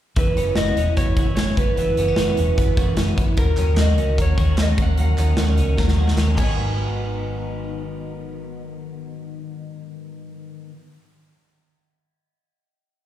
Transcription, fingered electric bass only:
0.17 0.33 F#1 medium
0.36 0.53 F#1 medium
0.57 0.73 F#1 loud
0.76 0.93 E1 medium
0.97 1.13 F#1 medium
1.17 1.34 F#1 medium
1.37 1.54 F#1 medium
1.57 1.74 F#1 medium
1.77 1.94 F#1 loud
1.97 2.14 F#1 medium
2.17 2.34 F#1 medium
2.38 2.54 E1 medium
2.58 2.74 F#1 loud
2.78 2.94 F#1 medium
2.97 3.14 F#1 loud
3.17 3.34 F#1 medium
3.37 3.54 D#2 loud
3.58 3.74 D#2 loud
3.77 3.97 D#2 medium
3.97 4.14 C#2 medium
4.18 4.35 D#2 loud
4.38 4.54 D#2 medium
4.57 4.74 D#2 medium
4.78 4.95 D#2 medium
4.97 5.14 D#2 loud
5.18 5.35 D#2 loud
5.37 5.54 D#2 loud
5.58 5.74 C#2 medium
5.79 5.95 D#2 loud
5.97 6.14 D#2 medium
6.17 6.34 D#2 loud
6.38 10.70 G#1 medium

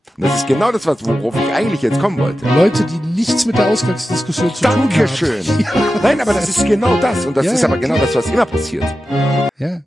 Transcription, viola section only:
0.25 0.51 C#4 soft
0.53 0.61 C#4 soft
1.09 1.17 C#4 soft
1.35 1.61 C#4 soft
1.65 1.73 C#4 soft
1.92 2.00 C#4 soft
2.19 2.27 C#4 soft
2.47 2.72 D#4 soft
2.74 2.82 D#4 soft
3.29 3.37 D#4 soft
3.56 3.81 D#4 soft
3.84 3.92 D#4 soft
4.12 4.20 D#4 soft
4.37 4.45 D#4 soft
4.65 4.91 D#4 soft
4.93 5.01 D#4 soft
5.48 5.56 D#4 soft
5.76 6.01 F4 soft
6.03 6.11 F4 soft
6.30 6.38 F4 soft
6.58 6.66 F4 soft
6.85 7.12 F4 soft
7.14 7.22 F4 soft
7.70 7.78 F4 soft
7.98 8.24 G4 soft
8.26 8.34 G4 soft
8.53 8.61 G4 soft
8.82 8.90 G4 soft
9.10 9.36 F3 soft
9.10 9.36 C#4 soft
9.37 9.49 G#3 soft
9.37 9.49 F4 soft

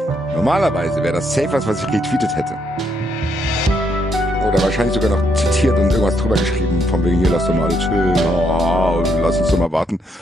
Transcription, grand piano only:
0.00 0.11 E3 soft
0.00 0.11 C4 soft
0.08 3.62 D2 medium
0.53 2.28 A2 soft
0.98 1.86 D3 soft
1.42 3.18 F#3 soft
1.87 3.62 D3 soft
2.77 3.64 A2 soft
3.66 7.21 G3 medium
4.55 5.42 F#4 soft
4.55 5.43 G4 soft
4.55 5.43 B4 soft
5.45 6.32 F#4 soft
5.45 6.33 G4 soft
5.45 6.33 B4 medium
6.35 7.22 F#4 soft
6.35 7.22 G4 soft
6.35 7.23 B4 medium
7.24 9.66 G3 medium
8.15 9.01 E4 soft
8.15 9.01 G4 soft
8.15 9.02 D5 soft
9.04 9.66 E4 soft
9.04 9.66 G4 soft
9.04 9.66 D5 medium

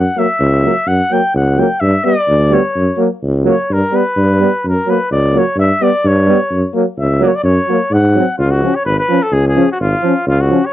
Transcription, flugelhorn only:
0.00 0.20 F#5 medium
0.19 0.89 E5 loud
0.88 1.14 F#5 medium
1.13 1.36 G5 loud
1.36 1.61 F#5 medium
1.59 1.82 G5 medium
1.80 2.06 E5 medium
2.04 2.55 D5 loud
2.54 3.00 C#5 medium
3.49 3.74 C#5 medium
3.73 3.97 A#4 medium
3.96 4.65 B4 medium
4.68 4.91 A#4 medium
4.89 5.11 B4 medium
5.12 5.40 D5 medium
5.38 5.59 C#5 medium
5.59 5.84 E5 loud
5.83 6.08 D5 loud
6.07 6.76 C#5 medium
7.00 7.25 E5 medium
7.24 7.30 D5 medium
7.28 7.37 C#5 medium
7.35 7.43 D5 medium
7.44 7.95 C#5 medium
7.93 8.37 F#5 medium
8.38 8.52 F4 medium
8.51 8.77 F#4 medium
8.76 8.85 C#5 medium
8.86 8.98 B4 medium
8.99 9.24 B4 loud
9.23 9.35 A4 medium
9.33 9.46 G#4 loud
9.49 9.69 G#4 medium
9.72 9.76 F#4 medium
9.81 10.24 F4 medium
10.28 10.42 F4 medium
10.41 10.67 F#4 medium
10.66 10.73 C#5 medium

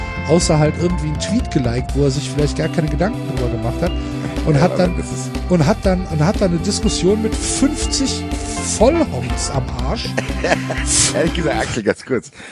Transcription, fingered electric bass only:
0.00 0.10 F1 loud
0.17 0.35 F2 medium
0.41 0.60 F1 loud
0.66 0.84 F2 loud
0.90 1.17 C2 medium
1.16 1.34 F2 loud
1.40 1.58 A#1 medium
1.65 1.83 B1 loud
1.89 2.08 C2 loud
2.14 2.33 C3 medium
2.39 2.57 C2 loud
2.64 2.82 C3 loud
2.88 3.06 C2 loud
3.13 3.32 C3 loud
3.38 3.56 C2 loud
3.63 3.81 B1 loud
3.87 4.05 C2 medium
4.12 4.30 C3 loud
4.37 4.55 C2 loud
4.62 4.80 C3 loud
4.86 5.04 C2 loud
5.11 5.29 C3 loud
5.35 5.54 C2 loud
5.60 5.79 E1 loud
5.85 6.03 F1 loud
6.10 6.28 F2 medium
6.34 6.53 F1 loud
6.60 6.78 F2 loud
6.83 7.02 F1 loud
7.09 7.27 F2 loud
7.33 7.51 F1 medium
7.58 7.76 E1 medium
7.82 8.01 F1 loud
8.08 8.26 F2 medium
8.32 8.50 F1 loud
8.57 8.75 F2 loud
8.81 8.99 F2 medium
9.07 9.25 F2 loud
9.30 9.49 F1 medium
9.55 9.74 B1 loud
9.79 9.98 C2 loud
10.05 10.23 C3 loud
10.29 10.47 C2 loud
10.55 10.73 C3 loud
10.78 10.96 C2 loud
11.04 11.22 C3 loud
11.28 11.46 C2 loud
11.53 11.62 B1 medium

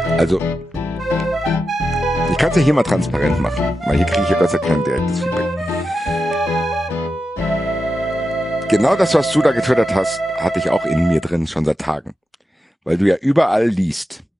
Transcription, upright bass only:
0.00 0.54 E1 medium
0.74 1.59 A1 medium
1.80 2.64 E1 medium
2.86 3.70 B1 medium
3.91 4.75 E2 medium
4.97 5.85 F2 medium
6.06 7.12 E2 medium
7.37 11.40 A1 medium

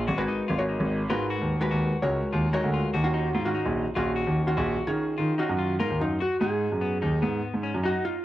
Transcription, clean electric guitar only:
0.08 0.24 F#4 medium
0.28 0.44 D#4 medium
0.48 0.64 F4 medium
0.69 1.01 D#4 medium
1.10 1.26 F4 medium
1.30 1.62 F#4 medium
1.71 2.03 F#4 medium
2.33 2.49 F4 medium
2.53 2.69 D#4 medium
2.74 2.90 F4 medium
2.94 3.10 F#4 medium
3.14 3.30 D#4 medium
3.34 3.51 F4 medium
3.54 3.87 D#4 medium
3.95 4.11 F4 medium
4.16 4.48 F#4 medium
4.57 4.89 F#4 medium
5.18 5.34 F4 medium
5.38 5.54 D#4 medium
5.58 5.75 F4 medium
5.80 6.12 F4 medium
6.20 6.36 F#4 medium
6.41 6.73 D#4 medium
6.81 6.98 B3 medium
7.02 7.18 D#4 medium
7.22 7.54 B3 medium
7.63 7.79 C#4 medium
7.84 8.16 D#4 medium

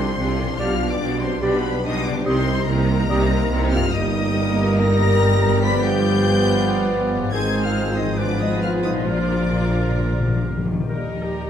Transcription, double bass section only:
0.00 0.13 C2 medium
0.18 0.55 C2 medium
0.59 0.96 B1 medium
1.01 1.38 B1 medium
1.43 1.80 B1 medium
1.85 2.22 B1 medium
2.26 2.63 C2 medium
2.68 3.05 C2 medium
3.10 3.47 C2 loud
3.52 3.89 C2 loud
3.93 7.29 G1 medium
7.33 9.04 G#1 medium
9.07 10.69 A#1 medium
10.89 11.49 D#2 medium

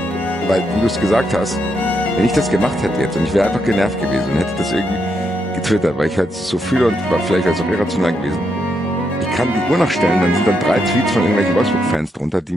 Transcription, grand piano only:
0.00 0.67 F2 soft
0.15 0.39 G#3 soft
0.15 0.39 G#4 soft
0.41 0.66 C#4 soft
0.41 0.67 G#4 soft
0.69 1.49 D#2 medium
0.97 1.21 F#3 soft
0.97 1.21 B4 soft
1.23 1.48 F#4 soft
1.23 1.48 B4 soft
1.51 2.31 C#2 medium
1.78 2.03 A#3 soft
1.78 2.03 A#4 soft
2.06 2.31 F4 soft
2.06 2.31 A#4 soft
2.33 3.14 B1 medium
2.61 2.86 B3 soft
2.61 2.86 G#4 soft
2.88 3.13 D#4 soft
2.88 3.13 G#4 soft
3.16 3.98 C#2 soft
3.44 3.70 A#3 soft
3.44 3.70 C#5 soft
3.73 3.98 F#4 soft
3.73 3.98 C#5 soft
4.01 4.85 C#2 soft
4.30 4.55 G#3 soft
4.30 4.55 C#5 soft
4.58 4.84 F4 soft
4.58 4.84 C#5 soft
4.87 6.57 F#2 soft
5.17 5.43 A#3 soft
5.17 5.43 C#5 soft
5.46 5.72 F#4 soft
5.46 5.72 C#5 soft
5.75 6.01 F#4 soft
5.75 6.01 C#5 soft
6.04 6.30 A#3 soft
6.04 6.30 C#5 soft
6.33 6.59 F#4 soft
6.33 6.59 C#5 soft
6.62 7.43 F#2 soft
6.90 7.35 A#3 soft
7.19 7.43 F#4 soft
7.19 7.43 C#5 soft
7.46 8.26 F2 soft
7.74 8.18 B3 soft
8.02 8.26 G#4 soft
8.02 8.27 C#5 soft
8.30 9.91 F#2 soft
8.57 9.01 C#3 soft
8.84 9.09 F#4 soft
8.84 9.09 C#5 soft
9.12 9.36 F#4 soft
9.12 9.37 C#5 soft
9.39 9.83 A#3 soft
9.67 9.92 F#4 soft
9.67 9.92 C#5 soft
9.94 10.74 G#2 soft
10.22 10.66 B3 soft
10.49 10.74 D#4 soft
10.49 10.74 B4 soft
10.76 11.56 G2 medium
11.03 11.47 A#3 soft
11.32 11.56 D#4 soft
11.32 11.56 D#5 soft
11.58 11.95 G#2 medium
11.86 11.95 D#3 soft

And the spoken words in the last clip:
weil, wie du es gesagt hast, wenn ich das gemacht hätte jetzt und ich wäre einfach genervt gewesen und hätte das irgendwie getwittert, weil ich halt so fühle und war, vielleicht wäre es auch irrational gewesen. Ich kann die Uhr nachstellen, dann sind dann drei Tweets von irgendwelchen Wolfsburg-Fans drunter, die